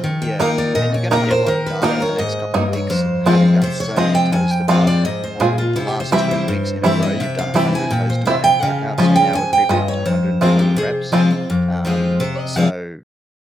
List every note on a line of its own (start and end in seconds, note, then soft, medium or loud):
0.04 0.72 D#3 medium
0.22 0.40 G5 medium
0.39 0.74 A#3 medium
0.39 0.48 A#3 medium
0.39 0.48 D#4 medium
0.39 0.74 D#4 medium
0.39 0.74 F4 medium
0.39 0.75 A#4 loud
0.39 0.57 F5 medium
0.58 0.75 D5 medium
0.75 1.43 A#2 medium
0.75 0.93 D#5 medium
0.94 1.11 C#5 medium
1.11 1.29 A#3 medium
1.11 1.19 A#3 medium
1.11 1.29 D#4 medium
1.11 1.19 D#4 medium
1.11 1.29 F4 medium
1.11 1.28 A#4 medium
1.11 1.30 A#4 medium
1.29 1.47 F4 medium
1.29 1.46 A#4 medium
1.29 1.47 C5 loud
1.46 2.15 D#3 medium
1.46 1.65 A#4 medium
1.66 1.83 B4 medium
1.82 2.00 A#3 medium
1.82 1.91 A#3 medium
1.82 2.00 D#4 loud
1.82 1.91 D#4 medium
1.82 2.00 F4 loud
1.82 1.99 A#4 loud
1.82 2.01 C5 medium
2.00 2.18 F4 soft
2.00 2.17 A#4 medium
2.00 2.18 C#5 medium
2.18 2.52 G#2 medium
2.18 2.69 D#5 medium
2.54 2.88 G2 medium
2.54 2.62 A#3 medium
2.54 2.62 D#4 medium
2.73 2.90 C#5 loud
2.90 3.58 F2 loud
2.90 3.41 C5 medium
3.26 3.60 F3 medium
3.26 3.34 G#3 medium
3.26 3.60 G#3 medium
3.26 3.34 C4 medium
3.26 3.60 C4 loud
3.26 3.35 F4 medium
3.26 3.60 F4 loud
3.62 4.30 C3 medium
3.62 3.80 C5 medium
3.80 3.97 C#5 loud
3.96 4.31 F3 medium
3.96 4.31 G#3 medium
3.96 4.05 G#3 medium
3.96 4.31 C4 medium
3.96 4.05 C4 medium
3.96 4.06 F4 medium
3.96 4.32 F4 medium
3.96 4.14 D#5 medium
4.15 4.32 G5 loud
4.32 5.01 F2 medium
4.32 4.51 G#5 loud
4.51 4.68 G5 loud
4.68 5.03 F3 medium
4.68 4.77 G#3 medium
4.68 5.03 G#3 medium
4.68 4.77 C4 medium
4.68 5.03 C4 medium
4.68 4.77 F4 medium
4.68 5.04 F4 loud
4.68 4.86 F5 medium
4.87 5.04 D5 loud
5.05 5.39 G#2 loud
5.05 5.22 D#5 loud
5.24 5.40 C5 medium
5.40 5.74 A#2 medium
5.40 5.48 G#3 medium
5.40 5.49 C4 medium
5.40 5.49 F4 medium
5.40 5.58 G#4 medium
5.58 5.75 F4 medium
5.76 6.44 C3 medium
5.76 5.87 E4 medium
5.87 5.99 G4 medium
6.00 6.11 C5 medium
6.11 6.45 E3 medium
6.11 6.46 G3 medium
6.11 6.20 C4 medium
6.11 6.46 C4 medium
6.11 6.21 E4 medium
6.11 6.47 E4 loud
6.11 6.30 E5 loud
6.31 6.80 C5 medium
6.48 7.16 G2 loud
6.83 7.01 E3 medium
6.83 7.02 G3 medium
6.83 6.92 C4 medium
6.83 7.02 C4 medium
6.83 6.92 E4 medium
6.83 7.01 E4 loud
7.02 7.19 C4 soft
7.02 7.18 E4 medium
7.02 7.20 D#5 loud
7.20 7.88 C3 medium
7.20 7.38 E5 medium
7.39 7.56 F5 loud
7.54 7.72 E3 loud
7.54 7.72 G3 medium
7.54 7.63 C4 medium
7.54 7.73 C4 loud
7.54 7.63 E4 medium
7.54 7.72 E4 medium
7.54 7.73 G5 medium
7.73 7.90 C4 medium
7.73 7.90 E4 medium
7.73 7.91 G#5 loud
7.90 8.25 A#2 medium
7.90 8.09 G5 medium
8.10 8.26 C5 medium
8.26 8.60 C3 medium
8.26 8.35 C4 medium
8.26 8.35 E4 medium
8.26 8.43 E5 medium
8.44 8.62 G5 loud
8.62 9.30 C#3 loud
8.62 9.15 F5 loud
8.98 9.15 F3 medium
8.98 9.06 G#3 medium
8.98 9.16 G#3 loud
8.98 9.06 C#4 medium
8.98 9.16 C#4 medium
8.98 9.07 F4 medium
8.98 9.14 F4 loud
9.15 9.34 C#4 medium
9.15 9.32 F4 medium
9.15 9.33 G5 loud
9.33 9.67 G#2 medium
9.33 9.52 G#5 loud
9.53 9.69 G5 loud
9.69 10.03 G2 medium
9.69 9.77 G#3 medium
9.69 9.78 C#4 medium
9.69 9.78 F4 medium
9.69 9.88 D#5 medium
9.88 10.06 C#5 medium
10.06 10.73 F2 loud
10.06 10.41 C5 medium
10.41 10.75 F3 medium
10.41 10.49 G#3 medium
10.41 10.75 G#3 medium
10.41 10.49 C4 medium
10.41 10.76 C4 medium
10.41 10.49 F4 medium
10.41 10.76 F4 loud
10.41 10.59 A#4 medium
10.59 10.76 G4 medium
10.76 11.45 C3 medium
10.76 10.89 G#4 medium
11.12 11.30 F3 medium
11.12 11.30 G#3 medium
11.12 11.21 G#3 medium
11.12 11.30 C4 medium
11.12 11.21 C4 medium
11.12 11.29 F4 medium
11.12 11.21 F4 medium
11.31 11.48 C4 soft
11.31 11.47 F4 medium
11.50 12.17 F2 medium
11.85 12.18 F3 medium
11.85 12.19 G#3 medium
11.85 12.19 C4 medium
11.85 12.19 F4 medium
12.20 12.71 C3 loud
12.20 12.39 C5 medium
12.39 12.56 D#5 medium
12.56 12.71 F3 medium
12.56 12.71 G#3 medium
12.56 12.71 C4 medium
12.56 12.71 F4 loud
12.56 12.71 F5 medium